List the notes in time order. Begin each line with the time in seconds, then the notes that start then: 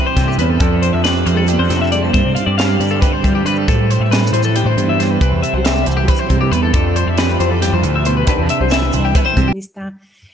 Already playing: E3 G3 C4 G4
0.07 C5
0.17 G2 C3, kick, snare, closed hi-hat
0.28 G4
0.38 E2 B3 B4, closed hi-hat
0.50 A4
0.60 F2 D4 A4, kick, closed hi-hat
0.82 C5, closed hi-hat
0.93 F2 E5
1.04 G4 B4, snare, closed hi-hat
1.26 F2 F3 C5, closed hi-hat
1.37 A4
1.48 D4 G4, closed hi-hat
1.59 F2 C5
1.70 F2 C3, snare, closed hi-hat
1.81 E5
1.92 G3 D5, closed hi-hat
2.03 C5
2.13 G2 C4 C5, kick, closed hi-hat
2.25 C3
2.35 F5, closed hi-hat
2.46 G2 D5
2.58 G4 F5, snare, closed hi-hat
2.80 G2 D3 D5, closed hi-hat
2.91 A4
3.01 C4 B4, kick, closed hi-hat
3.12 C5
3.24 G2 G3, kick, closed hi-hat
3.35 G4
3.45 G2 G3 B4, closed hi-hat
3.58 A4
3.68 A2 C4 A4, kick, closed hi-hat
3.90 C5, closed hi-hat
4.00 A2 E5
4.11 E4 B4, snare, closed hi-hat
4.32 A2 E3 C5, closed hi-hat
4.45 A4
4.56 C4 G4, closed hi-hat
4.66 A2 C5
4.77 E2 G2, closed hi-hat
4.89 E5
5.00 G3 C5, snare, closed hi-hat
5.11 B4
5.21 C2 C3 C4 B4, kick, closed hi-hat
5.32 E2
5.43 E5, closed hi-hat
5.54 C2 C5
5.65 G4 E5, snare, closed hi-hat
5.86 C2 E3 C5, closed hi-hat
5.97 G4
6.08 C4 B4, kick, closed hi-hat
6.19 C5
6.30 G2 C3, kick, closed hi-hat
6.41 G4
6.52 E2 B3 B4, closed hi-hat
6.63 A4
6.73 F2 D4 A4, kick, closed hi-hat
6.96 C5, closed hi-hat
7.07 F2 E5
7.18 G4 B4, snare, closed hi-hat
7.38 F2 F3 C5, closed hi-hat
7.51 A4
7.61 G2 G4, snare, closed hi-hat
7.73 F2 C5
7.83 D2 A2, closed hi-hat
7.96 E5
8.05 B2 C5, closed hi-hat
8.17 B4
8.27 C2 C3 D4 B4, kick, closed hi-hat
8.38 E2
8.49 E5, closed hi-hat
8.61 C2 C5
8.71 E4 E5, snare, closed hi-hat
8.93 C2 E3 C5, closed hi-hat
9.05 G4
9.15 B3 B4, kick, closed hi-hat
9.25 D4 C5
9.36 G2 C3, kick, closed hi-hat
9.48 G4